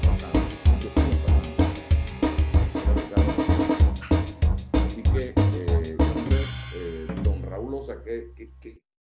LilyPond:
<<
  \new Staff \with { instrumentName = "Upright bass" } { \clef bass \time 4/4 \key g \dorian \tempo 4 = 191 f,,8 r8 a,,8 r8 c,8 r8 d,8 r8 | c,8 r8 e,8 r8 f,,8 c,8 d,8 a,,8 | g,,8 r8 b,,8 r8 d,8 r8 e,8 r8 | c,8 r8 e,8 r8 f,,8 r8 bes,,8 r8 |
g,,8 r8 g,8 r8 e,8 r8 d,8 r8 | c,1~ | c,1 | }
  \new DrumStaff \with { instrumentName = "Drums" } \drummode { \time 4/4 <bd cymr>8 cymr8 <cymr sn>8 cymr8 <bd cymr>8 cymr8 <cymr sn>8 <bd cymr>8 | <bd cymr>8 cymr8 <cymr sn>8 cymr8 <bd cymr>8 cymr8 <cymr sn>8 <bd cymr>8 | \tuplet 3/2 { <bd sn>8 r8 sn8 r8 sn8 r8 <bd sn>8 sn8 sn8 sn8 sn8 sn8 } | <hh bd sn>8 hh8 <hh sn>8 hh8 <hh bd>8 hh8 <hh sn>8 hh8 |
<hh bd>8 hh8 <hh sn>8 <hh sn>8 <hh bd>8 hh8 \tuplet 3/2 { <hh sn>16 r16 r16 sn16 r16 tomfh16 } | <cymc bd>4 r4 r8 toml16 tomfh16 bd4 | r4 r4 r4 r4 | }
>>